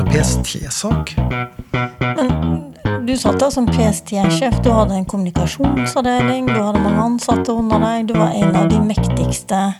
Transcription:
0.06 slap bass A#1
0.19 slap bass B1
0.63 muted slap bass stroke
0.91 slap bass D#2
1.17 slap bass B1
1.30 slap bass B2
1.59 muted slap bass stroke
1.74 slap bass B2
2.01 slap bass B2
2.29 slap bass D#2
2.42 slap bass E2
2.85 slap bass G#2
3.12 muted slap bass stroke
3.25 slap bass F#2
3.53 muted slap bass stroke
3.67 slap bass E2
4.24 slap bass E3
4.51 slap bass A#1
4.65 slap bass B1
5.07 muted slap bass stroke
5.36 slap bass D#2
5.64 slap bass B1
5.76 slap bass B2
6.04 muted slap bass stroke
6.19 slap bass B2
6.47 slap bass B2
6.75 slap bass D#2
6.88 slap bass E2
7.31 slap bass F#2
7.59 muted slap bass stroke
7.72 slap bass E2
8.14 slap bass E3
8.42 slap bass E3
8.55 slap bass E3
8.70 slap bass E2
8.97 slap bass A#1
9.10 slap bass B1

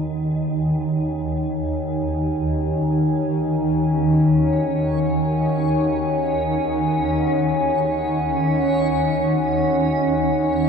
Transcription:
Already playing: synth drone D#2 D#3, analog synth pad D#4 C#5 F#5 G#5
3.40 synth texture C#4 C#5

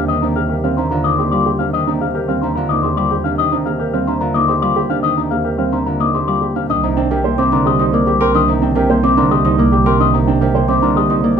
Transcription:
Already playing: double bass section D#2, harp C3 D3 G3 A#3, grand piano D4
0.08 harp D#3, clean electric guitar D#5
0.22 harp C3, grand piano D4, clean electric guitar A#4
0.36 grand piano G4, celesta F5, clean electric guitar F5
0.49 clean electric guitar G4, grand piano A#4
0.64 harp G3, grand piano C4, clean electric guitar F5
0.77 harp C3, grand piano D4, clean electric guitar C5, celesta A#5
0.91 harp D3, grand piano F4, clean electric guitar A#4
1.04 harp A#3, grand piano D#4, clean electric guitar D#5, celesta D6
1.18 harp C3, grand piano G4, clean electric guitar C5
1.32 harp G3, grand piano F4, clean electric guitar D5, celesta C6
1.45 clean electric guitar G4, grand piano G4
1.59 harp C3, grand piano D4, clean electric guitar F5
1.73 harp D#3, clean electric guitar D#5
1.87 harp C3, grand piano D4, clean electric guitar A#4
2.01 grand piano G4, clean electric guitar F5, celesta F5
2.15 clean electric guitar G4, grand piano A#4
2.28 harp G3, grand piano C4, clean electric guitar F5
2.42 harp C3, grand piano D4, clean electric guitar C5, celesta A#5
2.55 harp D3, grand piano F4, clean electric guitar A#4
2.69 harp A#3, grand piano D#4, clean electric guitar D#5, celesta D6
2.83 harp C3, grand piano G4, clean electric guitar C5
2.97 harp G3, grand piano F4, clean electric guitar D5, celesta C6
3.11 clean electric guitar G4, grand piano G4
3.24 harp C3, grand piano D4, clean electric guitar F5
3.38 harp D#3, grand piano D#4, clean electric guitar D#5
3.52 harp C3, grand piano D4, clean electric guitar A#4
3.66 harp A#3, grand piano G4, clean electric guitar F5, celesta F5
3.79 clean electric guitar G4, grand piano A#4
3.93 harp G3, grand piano C4, clean electric guitar F5
4.07 harp C3, grand piano D4, clean electric guitar C5, celesta A#5
4.21 harp D3, grand piano F4, clean electric guitar A#4
4.34 harp A#3, grand piano D#4, clean electric guitar D#5, celesta D6
4.48 harp C3, grand piano G4, clean electric guitar C5
4.62 harp G3, grand piano F4, clean electric guitar D5, celesta C6
4.76 clean electric guitar G4, grand piano G4
4.90 harp C3, grand piano D4, clean electric guitar F5
5.03 harp D#3, grand piano D#4, clean electric guitar D#5
5.17 harp C3, grand piano D4, clean electric guitar A#4
5.31 harp A#3, grand piano G4, clean electric guitar F5, celesta F5
5.45 clean electric guitar G4, grand piano A#4
5.58 harp G3, grand piano C4, clean electric guitar F5
5.72 harp C3, grand piano D4, clean electric guitar C5, celesta A#5
5.86 harp D3, grand piano F4, clean electric guitar A#4
6.00 harp A#3, grand piano D#4, clean electric guitar D#5, celesta D6
6.14 harp C3, grand piano G4, clean electric guitar C5
6.28 harp G3, grand piano F4, clean electric guitar D5, celesta C6
6.41 grand piano G4, clean electric guitar G4
6.56 harp C3, grand piano D4, clean electric guitar F5
6.69 double bass section C2, harp D#3, grand piano D4, clean electric guitar D#5
6.83 harp C3, grand piano D#4, clean electric guitar A#4
6.97 harp C4, grand piano D4, clean electric guitar G5
7.11 harp C3, clean electric guitar G4, grand piano A#4, celesta G5
7.24 harp A#3, grand piano C5, clean electric guitar G5
7.38 harp C3, grand piano C4, clean electric guitar C5, celesta D6
7.52 harp D3, grand piano D4, clean electric guitar A#4, celesta C6
7.66 harp C4, grand piano G4, clean electric guitar D#5
7.79 harp C3, grand piano D#4, clean electric guitar C5, celesta D#6
7.93 harp A#3, grand piano A#4, clean electric guitar D5
8.07 harp G3, grand piano G4, clean electric guitar G4, celesta D6
8.21 harp C3, grand piano A#4, clean electric guitar G5, celesta C6
8.34 harp D#3, grand piano D4, clean electric guitar D#5
8.48 harp C3, grand piano D#4, clean electric guitar A#4
8.62 harp C4, grand piano D4, clean electric guitar G5
8.75 harp C3, clean electric guitar G4, grand piano A#4, celesta G5
8.89 harp A#3, grand piano C5, clean electric guitar G5
9.03 harp C3, grand piano C4, clean electric guitar C5, celesta D6
9.17 harp D3, grand piano D4, clean electric guitar A#4, celesta C6
9.31 harp C4, grand piano G4, clean electric guitar D#5
9.45 harp C3, grand piano D#4, clean electric guitar C5, celesta D#6
9.58 harp A#3, grand piano A#4, clean electric guitar D5
9.72 harp G3, grand piano G4, clean electric guitar G4, celesta D6
9.86 harp C3, grand piano A#4, clean electric guitar G5, celesta C6
10.00 harp D#3, grand piano D4, clean electric guitar D#5
10.14 harp C3, grand piano D#4, clean electric guitar A#4
10.27 harp C4, grand piano D4, clean electric guitar G5
10.41 harp C3, clean electric guitar G4, grand piano A#4, celesta G5
10.55 harp A#3, grand piano C5, clean electric guitar G5
10.68 harp C3, grand piano C4, clean electric guitar C5, celesta D6
10.82 harp D3, grand piano D4, clean electric guitar A#4, celesta C6
10.96 harp C4, grand piano G4, clean electric guitar D#5
11.10 harp C3, grand piano D#4, clean electric guitar C5, celesta D#6
11.24 harp A#3, grand piano A#4, clean electric guitar D5
11.37 clean electric guitar G4

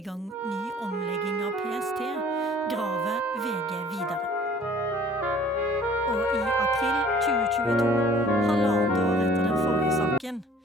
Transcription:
0.30 trumpet A#4
0.92 trumpet G#4
1.53 trumpet F#4
2.14 trumpet D#4
2.75 trumpet C5
3.38 trumpet A#4
3.98 trumpet F4, cornet F5
4.05 cornet D#5
4.12 cornet F5
4.30 trumpet G#4
4.60 trumpet G#4, cornet D#5
4.92 trumpet G4
5.21 trumpet F4, cornet C#5
5.54 trumpet G#4
5.82 cornet A#4, trumpet A#4
6.14 trumpet C#5
6.42 trumpet C5, cornet G5
6.77 trumpet A#4
7.03 trumpet G#4, cornet F5
7.65 bass trombone A#2, trumpet C#4, cornet A#4
7.96 cornet C#5
8.26 bass trombone G#2, trumpet F4, cornet C#5
8.57 cornet C5
8.88 bass trombone F#2, trumpet F#4, cornet A#4
9.18 cornet C#5
9.49 bass trombone D#2, trumpet F#4, cornet D#5
9.81 cornet F#5
10.10 bass trombone C3, cornet F5

